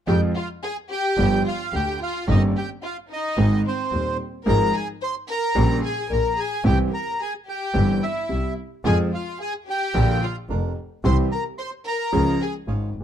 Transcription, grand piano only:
0.07 0.31 F2 medium
0.07 0.31 F3 medium
0.07 0.31 G#3 medium
0.07 0.31 C4 medium
0.07 0.31 G#4 medium
1.17 1.41 G1 medium
1.17 1.41 G2 medium
1.17 1.41 F3 medium
1.17 1.41 B3 medium
1.17 1.41 D4 medium
1.17 1.41 G4 medium
1.73 1.96 D2 medium
1.73 1.96 D3 medium
2.28 2.51 G1 medium
2.28 2.51 G2 medium
2.28 2.51 D#3 medium
2.28 2.51 A#3 medium
2.28 2.51 C#4 medium
2.28 2.51 G4 medium
3.38 3.61 G#1 medium
3.38 3.61 G#2 medium
3.38 3.61 D#3 medium
3.38 3.61 G#3 medium
3.38 3.61 C4 medium
3.38 3.61 G#4 medium
3.92 4.15 D#1 medium
3.92 4.15 D#2 soft
4.46 4.69 G#1 medium
4.46 4.69 G#2 medium
4.46 4.69 F3 medium
4.46 4.69 G#3 medium
4.46 4.69 C4 medium
4.46 4.70 G#4 medium
5.55 5.78 A#1 loud
5.55 5.78 A#2 loud
5.55 5.78 C#3 medium
5.55 5.78 G3 medium
5.55 5.78 A#3 medium
5.55 5.78 G4 medium
6.10 6.33 A#1 medium
6.10 6.33 A#2 medium
6.64 6.87 C2 medium
6.64 6.87 C3 medium
6.64 6.87 E3 medium
6.64 6.87 G3 medium
6.64 6.87 C4 medium
6.64 6.87 G4 medium
7.74 7.97 G1 medium
7.74 7.97 G2 medium
7.74 7.97 E3 medium
7.74 7.97 G3 medium
7.74 7.97 C4 medium
7.74 7.97 G4 medium
8.29 8.52 C2 soft
8.29 8.53 C3 medium
8.84 9.08 F2 medium
8.84 9.08 F3 medium
8.84 9.08 G#3 medium
8.84 9.08 C4 medium
8.84 9.08 G#4 medium
9.94 10.18 A#1 medium
9.94 10.18 A#2 medium
9.94 10.17 D3 medium
9.94 10.18 F3 medium
9.94 10.18 A#3 medium
9.94 10.18 F4 medium
10.49 10.72 F1 medium
10.49 10.72 F2 soft
11.04 11.27 C2 medium
11.04 11.27 C3 medium
11.04 11.27 E3 medium
11.04 11.27 G3 medium
11.04 11.27 C4 medium
11.04 11.27 G4 medium
12.12 12.36 C#2 medium
12.12 12.36 C#3 medium
12.12 12.35 F3 medium
12.12 12.36 G#3 medium
12.12 12.36 C#4 medium
12.12 12.36 G#4 medium
12.67 12.90 G#1 medium
12.67 12.90 G#2 soft

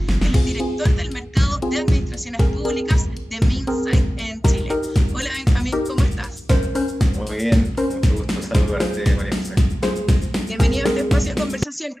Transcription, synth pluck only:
0.00 0.11 C4 medium
0.00 0.12 D#4 medium
0.00 0.12 F4 loud
0.34 0.52 C4 medium
0.34 0.52 F4 medium
0.34 0.52 G#4 loud
0.60 1.32 C4 medium
0.60 1.32 F4 medium
0.60 1.32 G#4 medium
1.62 2.17 C4 medium
1.62 2.17 F4 medium
1.62 2.17 G#4 loud
2.39 2.57 C4 medium
2.39 2.57 G#4 medium
2.39 2.58 A#4 loud
2.65 3.37 C4 medium
2.65 3.37 G#4 medium
2.65 3.37 A#4 medium
3.67 4.22 C4 medium
3.67 4.22 G#4 medium
3.67 4.22 A#4 loud
4.44 4.62 D#4 medium
4.44 4.63 G4 medium
4.44 4.63 A#4 loud
4.70 5.42 D#4 medium
4.70 5.42 G4 medium
4.70 5.43 A#4 medium
5.72 6.27 D#4 medium
5.72 6.27 G4 medium
5.72 6.27 A#4 medium
6.49 6.68 C#4 medium
6.49 6.68 A#4 medium
6.49 6.68 C5 loud
6.75 7.47 C#4 medium
6.75 7.48 A#4 medium
6.75 7.48 C5 medium
7.77 8.32 C#4 medium
7.77 8.32 A#4 medium
7.77 8.32 C5 medium
8.54 8.73 F4 medium
8.54 8.73 G#4 medium
8.54 8.73 C5 medium
8.80 9.53 F4 medium
8.80 9.53 G#4 medium
8.80 9.53 C5 medium
9.83 10.37 F4 medium
9.83 10.37 G#4 medium
9.83 10.37 C5 loud
10.60 10.78 C4 medium
10.60 10.78 G#4 medium
10.60 10.78 A#4 loud
10.85 11.58 C4 medium
10.85 11.58 G#4 medium
10.85 11.58 A#4 medium

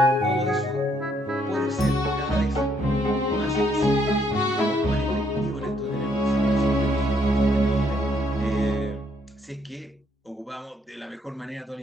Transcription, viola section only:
2.05 2.24 C#4 soft
2.05 2.25 A4 soft
2.57 2.76 C#4 medium
2.57 2.75 A4 soft
3.07 3.26 G#3 soft
3.07 3.26 G#4 soft
3.58 3.76 G#3 medium
3.58 3.76 G#4 medium
4.08 4.27 G#3 soft
4.08 4.27 G#4 soft
4.59 4.78 G#3 soft
4.59 4.78 G#4 medium
5.10 5.29 G#3 soft
5.10 5.29 F#4 soft
5.62 5.82 G#3 soft
5.62 5.82 F#4 soft
5.88 8.69 G#3 soft
5.88 8.69 E4 soft

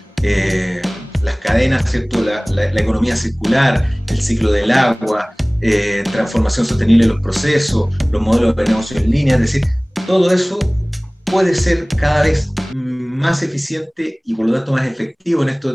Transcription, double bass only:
0.18 0.44 A1 loud
1.49 1.75 F#1 loud
1.81 2.07 G1 medium
2.47 2.63 F#1 medium
2.79 3.31 E1 loud
3.76 4.02 G1 loud
4.10 4.36 G1 loud
5.40 5.66 A1 loud
6.70 6.96 F#1 loud
7.03 7.29 G1 loud
7.68 7.84 F#1 medium
8.01 8.53 E1 loud
8.98 9.24 G1 medium
9.31 9.57 G1 loud
10.62 10.88 A1 loud
11.92 12.18 F#1 loud
12.24 12.50 G1 loud

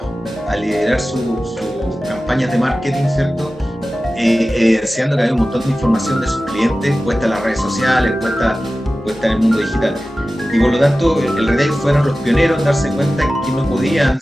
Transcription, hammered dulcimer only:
0.02 0.19 C#4 medium
0.02 0.20 F4 medium
0.02 0.20 A#4 medium
0.36 0.53 C#4 medium
0.36 0.54 F4 medium
0.36 0.54 C5 medium
0.70 0.81 C#4 soft
0.70 0.81 F4 soft
0.70 0.82 A#4 medium
0.91 1.09 C#4 medium
0.91 1.09 F#4 medium
0.91 1.09 A#4 medium
1.26 1.43 C#4 medium
1.26 1.43 F#4 medium
1.26 1.43 A#4 medium
1.59 1.70 C#4 medium
1.59 1.71 F#4 soft
1.59 1.71 A#4 medium
1.81 1.98 C4 medium
1.81 1.99 F4 medium
1.81 1.99 A4 medium
2.15 2.32 C4 medium
2.15 2.32 F4 medium
2.15 2.33 C5 medium
2.47 2.59 C4 medium
2.47 2.59 F4 soft
2.47 2.60 A4 medium
2.70 2.87 C4 medium
2.70 2.87 F4 medium
2.70 2.88 A4 medium
3.04 3.21 C4 medium
3.04 3.21 F4 medium
3.04 3.21 A4 medium
3.37 3.48 C4 medium
3.37 3.49 F4 soft
3.37 3.49 A4 soft
3.59 3.76 C#4 medium
3.59 3.76 F4 medium
3.59 3.76 A#4 medium
3.93 4.10 C#4 medium
3.93 4.10 F4 medium
3.93 4.10 C5 medium
4.27 4.38 C#4 soft
4.27 4.38 F4 soft
4.27 4.38 A#4 medium
5.37 5.53 C4 medium
5.37 5.54 E4 medium
5.37 5.54 G4 medium
5.70 5.86 C4 medium
5.70 5.86 E4 medium
5.70 5.87 G4 medium
6.02 6.13 C4 medium
6.02 6.13 E4 soft
6.02 6.14 A#4 medium
6.25 6.41 C4 medium
6.25 6.41 E4 medium
6.25 6.41 A#4 medium
6.58 6.74 C4 medium
6.58 6.74 E4 medium
6.58 6.74 G4 medium
6.90 7.01 C4 medium
6.90 7.01 E4 soft
6.90 7.01 G4 medium
7.11 7.28 C4 medium
7.11 7.28 E4 medium
7.11 7.28 G4 medium
7.44 7.61 C4 medium
7.44 7.61 E4 medium
7.44 7.61 G4 medium
7.76 7.88 C4 medium
7.76 7.88 E4 soft
7.76 7.88 G4 medium
7.98 8.15 C4 medium
7.98 8.15 E4 medium
7.98 8.16 G4 medium
8.31 8.48 C4 medium
8.31 8.49 E4 medium
8.31 8.49 A#4 medium
8.64 8.75 C4 medium
8.64 8.76 E4 soft
8.64 8.76 G4 medium
8.85 9.02 C#4 medium
8.85 9.03 F4 medium
8.85 9.03 G#4 medium
9.18 9.35 C#4 medium
9.18 9.35 F4 medium
9.18 9.35 G#4 medium
9.51 9.62 C#4 medium
9.51 9.62 F4 soft
9.51 9.63 A#4 medium
9.72 9.89 C#4 medium
9.72 9.89 F4 medium
9.72 9.90 G#4 medium
10.04 10.22 C#4 medium
10.04 10.22 F4 medium
10.04 10.22 G#4 medium
10.37 10.49 C#4 medium
10.37 10.49 F4 soft
10.37 10.49 A#4 medium
10.60 10.76 C4 medium
10.60 10.77 E4 medium
10.60 10.77 G4 medium
10.93 11.09 C4 medium
10.93 11.09 E4 medium
10.93 11.09 G4 medium
11.25 11.36 C4 soft
11.25 11.36 E4 medium
11.25 11.36 G4 medium
11.46 11.63 C4 medium
11.46 11.63 E4 medium
11.46 11.64 G4 medium
11.78 11.95 C4 medium
11.78 11.95 E4 medium
11.78 11.95 G4 medium
12.11 12.22 C4 soft
12.11 12.22 E4 soft
12.11 12.23 G4 medium
12.33 12.50 C4 medium
12.33 12.50 E4 medium
12.33 12.50 G4 loud
12.66 12.82 C4 medium
12.66 12.82 E4 medium
12.66 12.83 G4 loud
12.99 13.10 C4 medium
12.99 13.10 E4 medium
12.99 13.10 A#4 medium
13.19 13.36 C4 medium
13.19 13.37 E4 medium
13.19 13.37 A#4 medium
13.52 13.69 C4 medium
13.52 13.69 E4 medium
13.52 13.69 G4 medium
13.84 13.96 C4 medium
13.84 13.96 E4 medium
13.84 13.96 G4 medium
14.06 14.13 C4 loud
14.06 14.13 E4 medium
14.06 14.13 A#4 loud

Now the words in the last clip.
a, liderar sus campañas de marketing, ¿cierto? Eh, deseando que había un montón de información de sus clientes puesta en las redes sociales, puesta, puesta en el mundo digital. Y por lo tanto, el retail fueron los pioneros en darse cuenta que no podían,